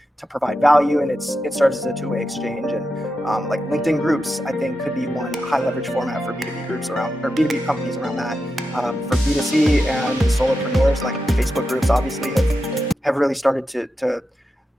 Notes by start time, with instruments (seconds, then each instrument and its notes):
0.47 string machine D3 G3 A#3 G4 A#4, synth keys G3 A#3 D4 A#4, digital synth lead D5
0.74 synth keys G3 A#3 D4 A#4
0.88 digital synth lead C5
1.01 synth keys G3 A#3 D4 A#4, digital synth lead A#4
1.28 synth keys G3 A#3 D4 A#4, digital synth lead C5
1.55 synth keys G3 A#3 D4 A#4, digital synth lead D5
1.82 synth keys G3 A#3 D4 A#4, digital synth lead F5
2.09 synth keys G3 A#3 D4 A#4
2.36 synth keys G3 A#3 D4 G4
2.63 synth keys G3 A#3 D4 A#4, digital synth lead D5
2.90 synth keys G3 A#3 D4 A#4
3.04 digital synth lead C5
3.17 synth keys G3 A#3 D4 A#4, digital synth lead A#4
3.44 synth keys G3 A#3 D4 A#4, digital synth lead C5
3.72 synth keys G3 A#3 D4 A#4, digital synth lead D5
3.99 synth keys G3 A#3 D4 A#4, digital synth lead A#4
4.26 synth keys G3 A#3 D4 A#4
4.53 string machine C3 F3 F4, synth keys F3 A#3 C4 A#4
4.80 digital synth lead D5
5.07 synth keys F3 A#3 C4 G4
5.20 digital synth lead C5
5.34 synth keys F3 A#3 C4 A#4, digital synth lead A#4, finger snap
5.61 synth keys F3 A#3 C4 D#4, digital synth lead C5
5.88 synth keys F3 A#3 C4 A#4, digital synth lead D5
6.15 synth keys F3 A#3 C4 C5, digital synth lead F5
6.42 synth keys F3 A#3 C4 A#4, finger snap
6.69 synth keys F3 A#3 C4 G4
6.96 synth keys F3 A#3 C4 A#4, digital synth lead D5
7.23 synth keys F3 A#3 C4 C5
7.36 digital synth lead C5, finger snap
7.50 synth keys F3 A#3 C4 A#4, digital synth lead A#4, finger snap
7.77 synth keys F3 A#3 C4 A#4, digital synth lead C5
8.04 synth keys F3 A#3 C4 A4, digital synth lead D5
8.31 synth keys F3 A#3 C4 A#4, digital synth lead C5
8.58 synth keys F3 A#3 C4 A#4, finger snap
8.85 synth keys G3 A#3 D4 A#4
9.12 string machine D3 G3 A#3 G4 A#4, synth keys G3 A#3 D4 A#4, clean electric guitar A#3, synth arpeggio sound G4, kick, snare, crash, downlifter, riser
9.26 synth arpeggio sound G4
9.39 synth keys G3 A#3 D4 A#4, clean electric guitar D4, synth arpeggio sound G5
9.53 synth arpeggio sound D5, muted clean electric guitar stroke
9.59 marimba A4
9.66 synth keys G3 A#3 D4 A#4, clean electric guitar C4, synth arpeggio sound G4, marimba G4, kick, snare
9.80 synth arpeggio sound A#5, muted clean electric guitar stroke
9.93 synth keys G3 A#3 D4 A4
10.07 clean electric guitar D4, synth arpeggio sound D6
10.20 synth keys G3 A#3 D4 A#4, clean electric guitar A#3, synth arpeggio sound G4, marimba A#4, kick, snare
10.34 muted clean electric guitar stroke
10.47 synth keys G3 A#3 D4 A#4, synth arpeggio sound G5
10.56 marimba C5
10.61 clean electric guitar A#3
10.74 synth keys G3 A#3 D4 A#4, clean electric guitar C4, marimba A#4, kick, snare
10.88 synth arpeggio sound A#5
11.01 synth keys G3 A#3 D4 A#4, synth arpeggio sound D6, muted clean electric guitar stroke
11.15 clean electric guitar D4, synth arpeggio sound D5
11.28 synth keys G3 A#3 D4 A#4, clean electric guitar A#3, synth arpeggio sound G4, kick, snare, closed hi-hat, shaker
11.42 synth arpeggio sound G4, closed hi-hat, shaker
11.55 synth keys G3 A#3 D4 A#4, clean electric guitar D4, synth arpeggio sound G5, shaker
11.69 synth arpeggio sound D5, muted clean electric guitar stroke, closed hi-hat, shaker
11.82 synth keys G3 A#3 D4 A#4, clean electric guitar C4, marimba G4, synth arpeggio sound G4, kick, snare, closed hi-hat, shaker
11.96 synth arpeggio sound A#5, muted clean electric guitar stroke, closed hi-hat, shaker
12.09 synth keys G3 A#3 D4 G4, shaker
12.23 clean electric guitar D4, synth arpeggio sound D6, closed hi-hat, shaker
12.36 synth keys G3 A#3 D4 A#4, synth arpeggio sound G4, marimba A#4, kick, snare, closed hi-hat, shaker
12.50 clean electric guitar D4, closed hi-hat, shaker
12.63 synth keys G3 A#3 D4 A#4, synth arpeggio sound G5, muted clean electric guitar stroke, shaker
12.73 marimba C5
12.77 clean electric guitar A#3, closed hi-hat, shaker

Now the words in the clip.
to provide value. And it's it serves as a two-way exchange. And um, like LinkedIn groups, I think could be one high leverage format for B2B groups around or B2B companies around that. Um, for B2C and the solopreneurs, like Facebook groups obviously have have really started to to